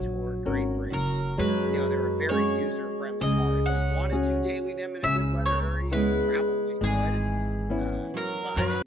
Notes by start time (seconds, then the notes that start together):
Already playing: F#3
0.00 A#1
0.46 G#1 C#4 F#4 A#4
0.90 F#1 F#3 A#4
1.38 F#2 F#3 G#3 B4
2.29 G#3 C#4 F#4 G#4 C#5
3.21 C#2 C#3 G#3 D#5
3.66 C#4 F#5
4.12 C#4 F#4 G#4
5.03 C#2 C#3 C#4 E5
5.46 C#5
5.50 A#3
5.91 G#3 B3 C#4 E4 B4
6.81 G#1 E3 G#3 G#4
7.70 B3 C#4 E4
8.14 F#3 A#4
8.57 F#2 F#3 B4